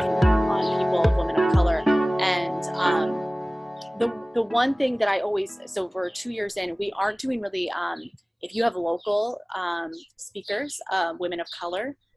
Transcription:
0.00 1.83 C#3 medium
0.00 1.83 F#3 medium
0.00 1.83 A3 medium
0.00 4.47 F#4 medium
0.00 downlifter medium
0.22 0.38 A3 medium
0.22 0.38 E4 medium
0.22 0.38 F#4 medium
0.22 kick medium
1.04 kick medium
1.04 cross-stick medium
1.37 1.53 A3 medium
1.37 1.53 E4 medium
1.37 1.54 F#4 medium
1.54 kick medium
1.86 4.48 D3 medium
1.86 4.48 F#3 medium
1.86 2.47 A3 medium
1.86 4.48 A3 medium
1.86 2.47 D4 medium
1.86 2.48 F#4 loud
2.85 3.02 A3 medium
2.85 3.02 D4 medium
2.85 3.02 F#4 medium
4.01 4.17 A3 medium
4.01 4.17 D4 medium
4.01 4.17 F#4 medium
4.50 7.12 E3 medium
4.50 5.11 G#3 medium
4.50 7.12 G#3 medium
4.50 5.11 B3 medium
4.50 7.12 B3 medium
4.50 5.11 E4 medium
4.50 7.12 G#4 medium
5.49 5.66 G#3 medium
5.49 5.66 B3 medium
5.49 5.66 E4 medium
6.64 6.81 G#3 medium
6.64 6.81 B3 medium
6.64 6.81 E4 medium

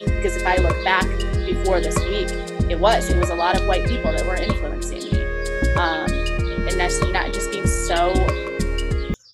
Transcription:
0.00 9.14 G#3 medium
0.00 9.14 F4 medium
0.00 9.14 D#5 medium
0.06 0.52 F1 loud
0.06 5.13 F3 medium
0.06 0.37 F4 loud
0.06 1.03 C5 loud
0.06 kick loud
0.06 shaker soft
0.38 0.56 G#4 medium
0.38 shaker medium
0.57 0.68 C2 medium
0.57 1.01 A#4 medium
0.57 shaker soft
0.70 kick loud
0.70 snare medium
0.70 shaker soft
0.89 5.13 G5 medium
1.01 1.46 F1 medium
1.01 1.19 F4 medium
1.01 1.35 G4 medium
1.01 shaker medium
1.20 claves medium
1.20 shaker soft
1.33 1.51 F4 medium
1.33 1.97 G#4 loud
1.33 kick loud
1.33 shaker soft
1.52 1.93 F1 medium
1.65 1.96 F4 medium
1.65 shaker medium
1.84 shaker soft
1.96 2.41 F1 medium
1.96 2.14 G#4 loud
1.96 2.44 C5 loud
1.96 kick loud
1.96 snare medium
1.96 shaker soft
2.15 2.59 A#4 medium
2.28 shaker medium
2.47 shaker soft
2.60 3.04 F1 loud
2.60 2.78 F4 medium
2.60 kick loud
2.60 shaker soft
2.91 3.09 F4 medium
2.91 3.24 C#5 loud
2.91 claves medium
2.91 shaker medium
3.10 3.20 C2 medium
3.10 shaker soft
3.22 3.53 F4 loud
3.22 3.87 D#5 loud
3.22 kick loud
3.22 snare medium
3.22 shaker soft
3.54 3.99 F1 loud
3.54 3.72 G#4 loud
3.54 shaker medium
3.73 4.17 A#4 medium
3.73 claves medium
3.73 shaker soft
3.85 4.80 C5 loud
3.85 kick loud
3.85 shaker soft
4.04 4.45 F1 medium
4.18 4.35 F4 medium
4.18 shaker medium
4.37 shaker soft
4.49 4.94 F1 medium
4.49 4.67 F4 medium
4.49 kick loud
4.49 snare medium
4.49 shaker soft
4.80 5.11 F4 loud
4.80 shaker medium
5.01 shaker soft
5.12 5.57 D#1 loud
5.12 9.14 D#3 medium
5.12 5.30 G#4 loud
5.12 6.08 C#5 loud
5.12 kick loud
5.12 shaker soft
5.31 5.74 A#4 medium
5.46 shaker medium
5.62 5.73 A#1 medium
5.62 shaker soft
5.75 9.14 C#4 medium
5.75 5.93 F4 medium
5.75 kick loud
5.75 snare medium
5.75 shaker soft
6.07 6.52 D#1 medium
6.07 6.25 F4 medium
6.07 6.38 D#5 loud
6.07 shaker medium
6.26 claves medium
6.26 shaker soft
6.38 6.69 F4 loud
6.38 7.29 A#4 loud
6.38 kick loud
6.38 shaker soft
6.58 6.98 D#1 medium
6.70 6.88 G#4 medium
6.70 shaker medium
6.89 7.32 A#4 medium
6.89 shaker soft
7.02 7.46 D#1 medium
7.02 kick medium
7.02 snare loud
7.02 shaker soft
7.33 7.51 F4 medium
7.33 7.98 A#4 loud
7.33 shaker medium
7.52 shaker soft
7.64 8.09 D#1 medium
7.64 7.83 F4 medium
7.64 kick loud
7.64 shaker soft
7.96 8.27 F4 loud
7.96 8.61 C5 loud
7.96 claves medium
7.96 shaker medium
8.15 8.26 A#1 medium
8.15 shaker soft
8.28 8.46 G#4 loud
8.28 kick loud
8.28 snare loud
8.28 shaker soft
8.46 8.90 A#4 medium
8.46 snare soft
8.59 9.04 D#1 medium
8.59 8.93 A#4 medium
8.59 shaker medium
8.78 claves medium
8.78 shaker soft
8.90 9.09 F4 medium
8.90 9.14 G#4 medium
8.90 kick loud
8.90 shaker soft
9.09 9.14 D#1 medium

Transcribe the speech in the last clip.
Because if i look back before this week it was it was a lot of white people that were influencing me. Um, and that's not just being so